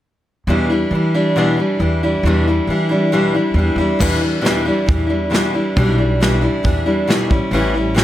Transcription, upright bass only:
0.47 0.83 E2 medium
0.91 1.61 E3 medium
1.80 2.15 E2 medium
2.23 2.59 E2 medium
2.67 3.38 E3 medium
3.54 3.73 E2 medium
3.76 3.94 E2 medium
4.00 4.70 E2 medium
4.88 5.59 E2 medium
5.76 6.47 B1 loud
6.64 7.17 E2 medium
7.31 7.39 A1 medium
7.51 8.03 A1 medium

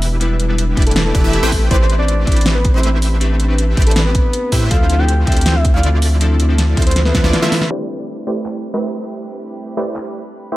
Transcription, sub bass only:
0.00 0.75 E1 loud
0.77 1.13 E1 loud
1.15 1.22 E1 loud
1.24 1.41 E1 loud
1.43 1.69 A1 loud
1.71 2.25 A1 loud
2.27 2.72 A1 medium
2.74 3.75 A1 loud
3.77 4.20 A1 medium
4.52 4.69 A2 loud
4.71 5.25 D2 loud
5.27 5.72 D2 medium
5.74 6.75 D2 loud
6.77 7.13 D2 medium
7.15 7.22 D2 loud
7.24 7.33 D2 loud

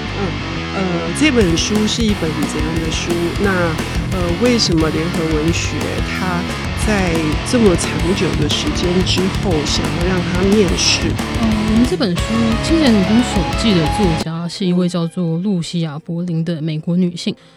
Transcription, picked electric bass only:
0.05 0.37 G1 medium
0.39 0.55 F#1 medium
0.57 1.04 E2 medium
1.07 1.23 C#2 medium
1.25 1.40 F#1 medium
1.41 1.72 E1 medium
1.76 1.91 E1 medium
1.93 muted picked electric bass stroke soft
2.09 2.24 E1 medium
2.25 2.41 B1 medium
2.42 2.90 B1 medium
2.93 3.09 E1 medium
3.10 3.42 E1 medium
3.44 3.60 A1 medium
3.61 3.77 E1 medium
3.78 3.94 E1 medium
3.95 4.11 E1 medium
4.12 4.44 F#1 medium
4.46 4.62 G1 medium
4.65 muted picked electric bass stroke soft
4.80 4.96 F#1 medium
4.96 5.12 C#2 medium
5.14 5.45 D2 loud
5.48 5.79 G1 medium
5.81 5.97 F#1 medium
5.99 6.45 E2 medium
6.48 6.64 C#2 medium
6.65 6.81 F#1 medium
6.82 6.98 C#1 medium
6.99 7.14 D1 medium
7.15 7.31 G1 loud
7.32 7.64 E1 loud
7.66 7.97 D1 medium
8.00 8.15 E1 loud
8.17 8.33 C#1 medium
8.33 8.49 C#1 medium
8.49 8.81 D1 loud
8.84 8.99 C#1 medium
9.00 9.15 C#1 medium
9.16 9.32 E1 loud
9.34 9.50 C#1 medium
9.51 9.66 C#1 loud
9.68 9.83 D1 loud
9.83 9.99 G1 loud
10.01 10.32 E1 medium
10.35 10.66 D1 medium
10.69 10.83 E1 loud
10.83 11.00 C#1 loud
11.02 11.17 C#1 medium
11.17 11.49 D1 medium
11.51 11.83 E1 medium
12.18 12.32 C#1 medium
12.35 12.49 C#1 loud
12.52 12.66 C#2 loud
12.68 12.82 C#2 medium
12.86 12.99 G#1 medium
13.01 13.15 C#1 medium
13.19 13.45 C#2 medium
13.53 13.66 C#1 medium
13.69 13.82 C#1 medium
13.86 14.00 C#1 medium
14.03 14.16 C#1 medium

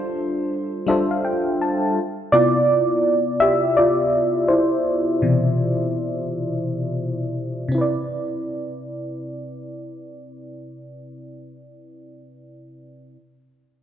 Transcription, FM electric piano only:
0.00 0.87 G3 medium
0.00 0.88 D4 medium
0.00 0.88 F4 medium
0.00 0.89 A4 medium
0.00 0.90 C5 loud
0.87 1.86 G3 medium
0.87 1.86 D4 medium
0.87 1.86 F4 medium
0.87 1.87 A4 medium
0.87 1.87 C5 medium
0.87 1.09 E5 medium
1.11 1.23 F5 medium
1.25 1.58 G5 medium
1.61 1.94 A5 medium
2.32 2.84 C3 soft
2.32 2.84 B3 medium
2.32 2.84 E4 soft
2.32 3.37 F4 medium
2.32 3.44 D5 medium
3.40 3.56 G4 medium
3.40 3.54 E5 loud
3.77 4.46 F4 medium
3.77 4.51 D5 medium
4.48 6.98 E4 medium
4.48 6.97 C5 medium
5.22 6.26 B2 medium
5.22 6.26 C3 medium
5.22 6.26 E3 soft
7.68 12.06 C3 medium
7.68 12.08 C4 medium
7.75 12.09 E4 medium
7.75 12.11 B4 medium
7.81 12.13 D5 medium

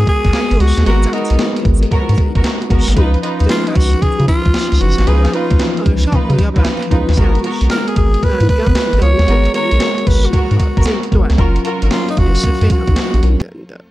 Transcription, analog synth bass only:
0.25 0.31 G#1 medium
0.51 0.58 G#1 medium
0.60 0.73 C#2 medium
0.78 0.84 D#2 loud
0.86 1.06 G#1 loud
1.31 1.37 B1 medium
1.65 1.85 G#1 medium
1.91 1.98 G#2 soft
2.09 2.16 G#2 loud
2.36 2.42 G#1 medium
2.71 2.84 G#1 medium
2.88 2.95 G#1 medium
2.97 3.16 C#2 medium
3.41 3.47 D#2 medium
3.76 3.95 C#2 loud
4.02 4.09 C#3 soft
4.20 4.26 C#3 loud
4.46 4.52 C#2 medium
4.72 4.79 C#2 medium
4.81 4.94 F#1 medium
4.99 5.05 G#1 medium
5.08 5.27 C#2 loud
5.51 5.58 D#2 medium
5.86 6.06 C#2 loud
6.13 6.20 C#3 soft
6.30 6.37 C#3 medium
6.56 6.63 C#2 medium
6.91 7.05 C#2 medium
7.09 7.16 D#2 medium
7.18 7.37 G#1 loud
7.61 7.68 B1 medium
7.97 8.16 G#1 loud
8.23 8.30 G#2 soft
8.41 8.47 G#2 loud
8.67 8.74 G#1 medium
8.93 9.00 G#1 medium
9.02 9.15 C#2 medium
9.19 9.26 D#2 loud
9.28 9.48 G#1 loud
9.72 9.79 B1 loud
10.07 10.27 G#1 medium
10.33 10.40 G#2 soft
10.51 10.58 G#2 medium
10.77 10.84 G#1 medium
11.12 11.25 G#1 medium
11.30 11.37 C#2 medium
11.39 11.58 F#1 loud
11.83 11.89 G#1 medium
12.17 12.37 F#1 medium
12.44 12.51 F#2 soft
12.62 12.68 F#2 loud
12.88 12.94 A#1 medium
13.14 13.21 A#1 medium
13.23 13.36 B1 medium

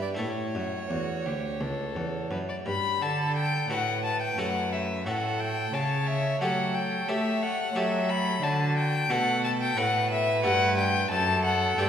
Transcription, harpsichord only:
0.00 0.16 G2 soft
0.00 0.14 E4 soft
0.00 0.15 D5 soft
0.15 2.95 A3 soft
0.15 2.96 E4 soft
0.15 2.97 A4 soft
0.19 0.51 A2 soft
0.55 0.87 F#2 soft
0.91 1.22 E2 soft
1.26 1.58 D2 soft
1.61 1.92 C#2 soft
1.96 2.28 E2 soft
2.31 2.63 F#2 soft
2.66 2.98 G2 soft
3.02 3.66 D3 soft
3.70 4.35 A2 medium
3.70 4.19 A3 soft
3.70 4.20 F#4 soft
3.70 4.20 A4 soft
4.38 5.02 F#2 medium
4.38 4.88 A3 soft
4.38 4.88 F#4 soft
4.38 4.88 A4 medium
5.06 5.70 A2 soft
5.06 5.55 A3 soft
5.06 5.55 F#4 soft
5.06 5.56 A4 soft
5.74 6.37 C#3 soft
6.41 7.05 F#3 medium
6.41 6.90 A3 soft
6.41 6.90 G4 soft
6.41 6.91 A4 medium
7.08 7.57 A3 medium
7.08 7.58 G4 soft
7.08 7.58 A4 soft
7.76 8.39 F#3 medium
7.76 8.24 A3 soft
7.76 8.25 G4 soft
7.76 8.25 A4 soft
8.42 9.07 D3 medium
9.10 9.73 B2 medium
9.10 9.58 A3 medium
9.10 9.59 F#4 soft
9.10 9.59 A4 medium
9.77 10.40 A2 medium
9.77 10.25 A3 medium
9.77 10.26 F#4 medium
9.77 10.26 A4 medium
10.43 11.07 G2 medium
10.43 10.92 A3 soft
10.43 10.92 F#4 soft
10.43 10.93 A4 soft
11.12 11.75 F#2 medium
11.78 11.89 G2 medium
11.78 11.89 A3 medium
11.78 11.89 A4 medium
11.78 11.89 D5 medium

